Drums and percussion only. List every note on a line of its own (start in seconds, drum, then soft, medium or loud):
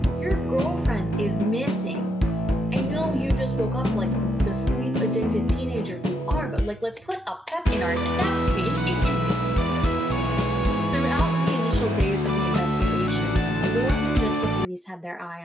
0.04 kick loud
0.04 open hi-hat medium
0.30 kick medium
0.30 open hi-hat soft
0.58 snare medium
0.58 open hi-hat medium
0.85 kick medium
0.85 open hi-hat soft
1.13 open hi-hat medium
1.40 open hi-hat soft
1.66 snare medium
1.66 open hi-hat medium
1.94 open hi-hat soft
2.21 kick loud
2.21 open hi-hat medium
2.48 kick medium
2.48 open hi-hat soft
2.75 snare loud
2.75 open hi-hat medium
3.03 open hi-hat soft
3.29 kick loud
3.29 open hi-hat medium
3.58 open hi-hat soft
3.84 snare loud
3.84 open hi-hat medium
4.12 open hi-hat soft
4.40 kick loud
4.40 open hi-hat medium
4.67 kick medium
4.67 open hi-hat soft
4.94 snare medium
4.94 open hi-hat medium
5.22 open hi-hat soft
5.49 kick loud
5.49 open hi-hat medium
5.77 open hi-hat soft
6.04 snare loud
6.04 open hi-hat medium
6.31 kick medium
6.31 open hi-hat soft
6.58 kick medium
6.58 crash medium
7.67 kick loud
7.67 crash loud
7.67 crash medium
7.94 crash medium
8.21 snare loud
8.21 crash medium
8.48 kick medium
8.48 crash medium
8.75 crash medium
9.02 kick medium
9.02 snare soft
9.02 crash medium
9.29 snare loud
9.29 crash medium
9.56 kick medium
9.56 crash medium
9.84 kick medium
9.84 crash medium
10.11 crash medium
10.38 snare medium
10.38 crash medium
10.65 kick medium
10.65 crash medium
10.93 crash medium
11.19 kick medium
11.19 crash medium
11.46 snare loud
11.46 crash medium
11.73 kick medium
11.73 crash medium
12.00 kick loud
12.00 crash medium
12.28 crash medium
12.55 snare loud
12.55 crash medium
12.82 kick medium
12.82 crash medium
13.09 crash medium
13.36 kick medium
13.36 snare soft
13.36 crash medium
13.63 snare loud
13.63 crash medium
13.90 kick medium
13.90 crash medium
14.17 kick loud
14.17 crash medium
14.44 crash medium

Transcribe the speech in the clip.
your girlfriend is missing. I know you just woke up like the sleep addicted teenager you are, but like, let's put a pep in our step, please. Throughout the initial days of the investigation, more than just the police had their eye